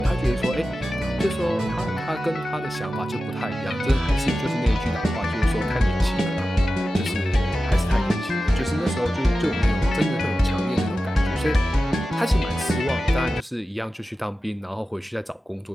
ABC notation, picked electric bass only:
X:1
M:5/4
L:1/16
Q:1/4=157
K:Edor
V:1 name="Picked electric bass" clef=bass
B,,,3 B,,, z B,,,2 z B,,,2 B,,,2 D,,3 A,,2 A,,,2 F,, | z16 z4 | E,,2 C,2 D,, z E, z E,, z E,, z E,, z E,, z E,2 D,, B,,, | F,,2 F,2 E,2 F,,2 F,,2 F, z F,, F, F,,4 C,,2 |
=F,,2 G,2 A,, z =F, z F,, z F,, z F,, z F,, z F,2 A,, F,, | F,,2 F,2 E,2 F,,2 F,,2 F, z F,, F, F,,4 C,,2 | E,,2 C,2 D,, z E, z E,, z E,, z E,, z E,, z E,2 D,, B,,, |]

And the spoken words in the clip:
他觉得说，哎，就说他他跟他的想法就不太一样，真的还是就是那一句老话，就是说太年轻了啦，就是还是太年轻了。就是那时候就就有那种真的会有强烈那种感觉，所以他其实蛮失望的。当然就是一样就去当兵，然后回去再找工作。